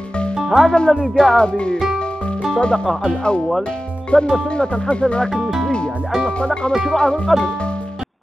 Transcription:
Already playing: G3 C4 D4 G4 E5
0.04 djembe tone
0.14 G3 E5, djembe slap, djembe bass
0.25 djembe slap
0.35 D4, djembe tone
0.55 C4 E4, djembe slap, djembe bass
0.66 djembe tone
0.77 A5
0.86 djembe slap
0.96 djembe tone, djembe bass
1.07 djembe slap
1.17 G4 E5, djembe slap
1.28 djembe tone
1.38 F#5, djembe bass
1.49 djembe slap
1.58 G4, djembe tone
1.69 djembe slap
1.80 G4, djembe slap, djembe bass
1.90 djembe tone
2.01 E5
2.11 djembe slap
2.21 G3, djembe tone, djembe bass
2.42 D4 G4, djembe slap
2.52 djembe tone
2.63 G3 E5, djembe slap, djembe bass
2.74 djembe slap
2.84 djembe tone
3.04 C4, djembe slap, djembe bass
3.14 djembe tone
3.25 A5
3.35 djembe slap
3.66 C4 E5, djembe slap
3.77 djembe tone
3.88 djembe slap, djembe bass
3.98 djembe slap
4.08 G4, djembe tone
4.28 D4 G4, djembe slap, djembe bass
4.40 djembe tone
4.50 E5
4.61 djembe slap
4.70 G3, djembe tone, djembe bass
4.91 G4, djembe slap
5.01 djembe slap, djembe tone
5.11 G3 E5, djembe bass
5.22 djembe slap
5.32 D4, djembe tone
5.53 C4 E4, djembe slap, djembe bass
5.64 djembe tone
5.74 A5
5.95 djembe tone, djembe bass
6.05 djembe slap
6.14 G4 E5, djembe slap
6.27 djembe tone
6.36 F#5, djembe bass
6.47 djembe slap
6.56 G4, djembe tone
6.67 djembe slap
6.75 G4, djembe slap, djembe bass
6.88 djembe tone
6.99 E5
7.08 djembe slap
7.18 G3, djembe tone, djembe bass
7.37 D4 G4, djembe slap
7.49 djembe tone
7.60 G3 E5, djembe slap, djembe bass
7.70 djembe slap
7.81 djembe tone
7.99 C4

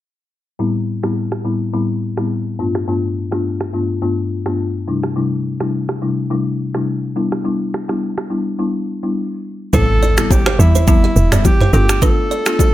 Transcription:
0.59 A2 G3 B3 C4 E4
1.03 A2 G3 B3 C4 E4, finger snap, cross-stick
1.32 finger snap, cross-stick
1.45 A2 G3 B3 C4 E4
1.73 A2 G3 B3 C4 E4
2.17 A2 G3 B3 C4 E4, finger snap, cross-stick
2.59 G2 A3 B3 D4 F4
2.75 finger snap, cross-stick
2.88 G2 A3 B3 D4 F4
3.32 G2 A3 B3 D4 F4, finger snap, cross-stick
3.61 finger snap, cross-stick
3.74 G2 A3 B3 D4 F4
4.02 G2 A3 B3 D4 F4
4.46 G2 A3 B3 D4 F4, finger snap, cross-stick
4.88 C3 G3 A3 D4 E4
5.03 finger snap, cross-stick
5.16 C3 G3 A3 D4 E4, shaker
5.45 shaker
5.60 C3 G3 A3 D4 E4, finger snap, cross-stick, shaker
5.74 shaker
5.89 finger snap, cross-stick
6.02 C3 G3 A3 D4 E4, shaker
6.18 shaker
6.30 C3 G3 A3 D4 E4, shaker
6.59 shaker
6.75 C3 G3 A3 D4 E4, finger snap, cross-stick, shaker
6.87 shaker
7.16 G3 B3 D4 E4, shaker
7.32 finger snap, cross-stick, shaker
7.44 G3 B3 D4 E4, shaker
7.74 finger snap, cross-stick
7.88 G3 B3 D4 E4, finger snap, cross-stick
8.03 shaker
8.18 finger snap, cross-stick
8.30 G3 B3 D4 E4, shaker
8.46 shaker
8.59 G3 B3 D4 E4
9.03 G3 B3 D4 E4
9.73 A1 G3 B3 C4 E4 A4 C5, kick, impact, low conga, shaker
10.03 F4 D5, shaker
10.17 G3 B3 C4 E4, finger snap, cross-stick, shaker
10.31 G4, kick, high bongo, low bongo, shaker
10.46 E4 C5, finger snap, cross-stick
10.59 E2 G3 B3 C4 E4, shaker
10.75 E4 C5, shaker
10.87 G3 B3 C4 E4, kick, low conga, shaker
11.04 G4 E5
11.16 E1, shaker
11.32 G3 B3 C4 E4 F4 D5, finger snap, cross-stick, mid tom, low bongo, shaker
11.45 G4, kick, high bongo, low conga, shaker
11.60 E4 C5, mid tom
11.73 G1 A3 B3 D4 F4 G4 A4, shaker
11.89 finger snap, cross-stick, shaker
12.02 A3 B3 D4 F4 A4 B4, kick, low conga, shaker
12.31 F4 D5, shaker
12.46 A3 B3 D4 F4, finger snap, cross-stick, shaker
12.59 kick, high bongo, low bongo, shaker

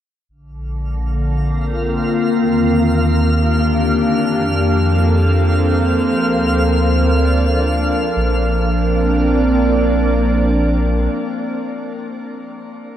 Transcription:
0.29 A#1 D3 A#3 F5 F6
0.68 A#3
1.18 C4 F4 A#4
2.26 D#2 D#3
3.15 D4 G4
4.22 F2 F3
4.50 A4
4.97 C4
5.12 C5
6.20 D2
6.76 D5
7.05 D4
8.16 A#1 F3 A#3
8.29 C4
8.43 D4
8.59 A#4
8.74 D5

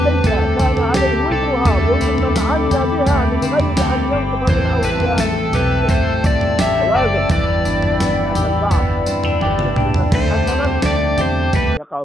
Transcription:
Already playing: E2 D3 G3 A3 C4 G4 A4 B4 G5 A5 D6
0.23 D2 G3 A3 C4 G4 A4, kick, floor tom, tambourine
0.59 D3 C4, kick, tambourine
0.77 floor tom
0.93 D2 G3 C4 G4 A4, snare, tambourine
1.30 C2 C4 A4
1.63 D2 D3 G3 A3 C4 B5, kick, floor tom, tambourine
1.68 G4 A4
2.01 D2 C4, tambourine
2.18 floor tom
2.36 D2 A3, snare, tambourine
2.71 E2 G4, floor tom, tambourine
3.05 D2 G3 A3 C4 G4 A4, kick, floor tom, tambourine
3.42 D3 C4, tambourine
3.60 floor tom
3.76 D2 G3 C4 G4 A4, snare, tambourine
4.12 G1 C4
4.47 A1 A2 E3 G3 C4 E4 A4 C5 A5 E6, kick, floor tom, tambourine
4.82 A1 C4 B4, tambourine
5.00 floor tom
5.18 A1 A3 A4, snare, tambourine
5.53 B1 G3 C4 E4 G4 A4 B4, floor tom, tambourine
5.87 A1 G3 A3 C4 E4 A4 C5, kick, floor tom, tambourine
6.24 A2 C4 D5, kick, tambourine
6.41 floor tom
6.58 A1 G3 C4 E4 G4 A4 E5, snare, tambourine
6.95 F#1 C4 D5
7.28 G1 E3 G3 B3 E4 D5 G5 B5, kick, floor tom, tambourine
7.32 B4 D5
7.65 G1 D4, tambourine
7.82 floor tom
8.00 G1 B3, snare, tambourine
8.35 A1 G4, floor tom, tambourine
8.70 G1 B3 E4 B4 D5, kick, floor tom, tambourine
9.06 G2 C4, tambourine
9.24 D4, floor tom
9.40 G1 B3 E4 G4 B4 D5, high tom
9.59 mid tom
9.76 C2 D4, mid tom
9.94 floor tom
10.11 D2 D3 G3 A3 C4 A5 D6, kick, floor tom, crash, tambourine
10.15 G4 A4 C5
10.47 D2 C4, tambourine
10.65 floor tom
10.82 D2 A3 D5, snare, tambourine
11.18 E2 G4 C5, floor tom, tambourine
11.52 D2 G3 A3 C4 G4 A4 B4, kick, floor tom, tambourine

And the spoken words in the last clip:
سيئة كان عليه وزرها ووزر من عمل بها من غير أن ينقص من أوزارهم شيء. توازن لأن البعض باسم السنة الحسنة يقع